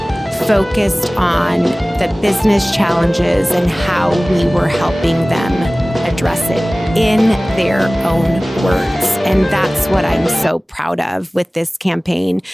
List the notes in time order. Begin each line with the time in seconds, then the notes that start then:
0.09 E1 G5, kick, open hi-hat
0.25 E1 E5
0.40 E1 E5, snare, open hi-hat
0.56 B4, kick
0.71 E1, kick, open hi-hat
0.87 E1, kick
1.02 E1, snare, open hi-hat
1.18 B1, kick
1.33 A1 D5, kick, open hi-hat
1.48 A1 E5
1.64 A1, snare, open hi-hat
1.80 A1 F5, kick
1.95 A1, kick, open hi-hat
2.11 kick
2.26 B1 G5, snare, open hi-hat
2.40 C2 A5, kick
2.57 C2 G5, kick, open hi-hat
2.73 C2 E5
2.87 C2 E5, snare, open hi-hat
3.03 C5, kick
3.19 C2, kick, open hi-hat
3.34 C2, kick
3.49 C2, snare, open hi-hat
3.65 A1, kick
3.80 G1 G2 D3 G3 D5, kick, open hi-hat
3.96 G1 G2 D3 C5
4.11 G1 G2 D3 D5, snare, open hi-hat
4.26 G1 G2 D3 G3 D5, kick
4.40 G1 G2 D3 D5, kick, open hi-hat
4.57 G2 D3, kick
4.72 G1 G2 D3 G3, snare, open hi-hat
4.88 E1 E2 B2 E3, kick
5.03 E1 E2 B2 E3 E5, kick, open hi-hat
5.18 E1 E2 B2
5.33 E1 E2 B2 G5, snare, open hi-hat
5.49 E2 B2 E3, kick
5.64 E1 E2 B2 E5, kick, open hi-hat
5.80 E1 E2 B2, kick
5.94 E1 E2 B2 E3, snare, open hi-hat
6.10 B1 E2 B2, kick
6.25 A1 A2 E3 A3 D5, kick, open hi-hat
6.41 A1 A2 E3 E5
6.56 A1 A2 E3, snare, open hi-hat
6.72 A1 A2 E3 A3 F5, kick
6.86 A1 A2 E3, kick, open hi-hat
7.02 A2 E3, kick
7.17 B1 A2 E3 A3 G5, snare, open hi-hat
7.33 C2 C3 G3 C4 G5, kick
7.48 C2 C3 G3 C4 E5, kick, open hi-hat
7.63 C2 C3 G3
7.79 C2 C3 G3, snare, open hi-hat
7.94 C3 G3 C4, kick
8.09 C2 C3 G3, kick, open hi-hat
8.25 C2 C3 G3, kick
8.40 C2 C3 G3 C4, snare
8.56 C2 C3 G3, snare
8.71 D2 D3 A3 D4 G5, kick, crash
8.87 D2 D3 A3 D4, kick
8.96 F5
9.01 G2 D3 A3 D4, snare, open hi-hat
9.16 D3 A3 D4 D5
9.31 D2 D3 A3 D4, kick, open hi-hat
9.43 C5
9.47 D2 D3 A3 D4
9.62 D2 D3 A3 D4 D5, snare, open hi-hat
9.78 D2 D3 A3 D4, kick
9.93 D2 D3 A3 D4 D5, kick, open hi-hat
10.09 D2 D3 A3 D4 E5, kick
10.24 D2 D3 A3 D4 F5, snare, open hi-hat
10.34 G5
10.40 D2 D3 A3 D4 A5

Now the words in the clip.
focused on the business challenges and how we were helping them address it in their own words. And that's what I'm so proud of with this campaign.